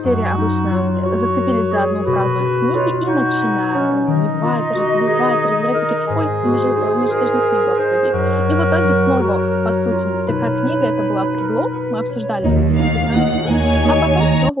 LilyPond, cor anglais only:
\new Staff \with { instrumentName = "Cor anglais" } { \time 6/8 \key ees \minor \tempo 4. = 59 ges'4. des''4. | b'4. fis'4. | ees'2. | aes'2. |
ges'4. bes'4. | b'2~ b'8 r8 | r2. | }